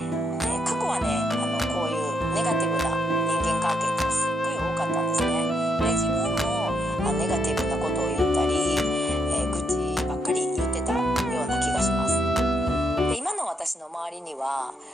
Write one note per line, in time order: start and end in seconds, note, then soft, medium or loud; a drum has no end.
0.00 1.01 G2 medium
0.00 2.21 E3 medium
0.00 1.08 G3 medium
0.00 0.42 B3 soft
0.00 0.11 E4 soft
0.12 0.71 E4 medium
0.41 1.31 B3 medium
0.41 1.04 B4 medium
0.41 kick medium
0.41 clap medium
0.71 2.51 E4 medium
1.01 3.39 A2 medium
1.01 1.34 E5 loud
1.01 kick loud
1.31 1.91 B3 medium
1.31 1.95 D5 medium
1.31 clap medium
1.61 4.00 C4 medium
1.61 kick loud
1.61 clap medium
1.93 5.20 C5 medium
2.21 4.59 E3 medium
2.21 kick medium
2.51 3.10 E4 medium
2.80 kick loud
2.80 clap medium
3.10 4.89 E4 medium
3.40 5.78 A2 medium
3.40 kick loud
3.70 clap medium
3.99 6.09 C4 medium
3.99 kick loud
3.99 clap loud
4.59 8.09 E3 medium
4.59 kick medium
4.89 5.49 E4 medium
5.19 5.86 B3 medium
5.19 5.28 G4 medium
5.19 5.27 B4 medium
5.19 5.52 D5 medium
5.19 kick medium
5.19 clap medium
5.49 5.80 E4 medium
5.49 5.80 E5 medium
5.79 6.17 A1 medium
5.79 8.18 A2 medium
5.79 7.28 E4 medium
5.79 5.87 A4 medium
5.79 5.89 C5 medium
5.79 6.28 E5 loud
5.79 kick loud
6.09 6.68 C4 medium
6.25 6.50 G1 medium
6.25 6.71 D5 medium
6.38 6.97 G3 medium
6.38 kick medium
6.38 clap loud
6.69 6.94 A1 medium
6.69 7.58 C4 medium
6.69 6.99 C5 medium
6.98 7.23 A1 loud
6.98 8.25 G3 medium
6.98 8.21 A4 medium
6.98 kick medium
7.29 7.53 C2 medium
7.29 7.87 E4 medium
7.58 7.83 A1 medium
7.58 8.48 C4 medium
7.58 kick loud
7.58 clap loud
7.88 8.13 A1 medium
7.88 8.18 E4 medium
8.18 8.56 D2 loud
8.18 10.58 D3 medium
8.18 9.67 F#4 medium
8.18 9.99 D5 medium
8.18 kick loud
8.48 9.08 C4 medium
8.65 8.89 C2 medium
8.78 9.37 A3 medium
8.78 kick loud
8.78 clap loud
9.08 9.33 D2 loud
9.08 9.98 C4 medium
9.38 9.63 C2 medium
9.38 10.64 A3 medium
9.38 kick medium
9.68 10.17 B1 medium
9.68 10.27 F#4 medium
9.98 10.88 C4 medium
9.98 kick medium
9.98 clap loud
10.28 10.58 F#4 medium
10.58 10.96 C2 loud
10.58 12.74 C3 medium
10.58 12.07 E4 medium
10.58 kick loud
10.88 11.47 B3 medium
10.88 11.32 B4 medium
11.05 11.29 B1 medium
11.17 11.77 G3 medium
11.17 kick loud
11.17 clap loud
11.32 11.44 A4 medium
11.48 11.72 C2 medium
11.48 12.37 B3 medium
11.48 11.81 F#5 loud
11.77 12.02 C2 medium
11.77 12.74 G3 medium
11.77 12.68 E5 loud
11.77 kick medium
12.08 12.32 E2 medium
12.08 12.74 E4 medium
12.37 12.62 C2 loud
12.37 12.74 B3 medium
12.37 kick loud
12.37 clap medium
12.67 12.91 D2 loud
12.67 12.97 D3 medium
12.67 13.01 E5 medium
12.67 kick loud
12.97 13.17 D2 loud
12.97 13.17 D3 medium
12.97 13.17 F#4 medium
12.97 13.17 D5 loud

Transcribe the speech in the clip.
えー、過去はねあのこういうネガティブな人間関係っていうのすっごい多かったんですね。で自分もあネガティブなことを言ったり、えー、愚痴ばっかり言ってたような気がします。で今の私の周りには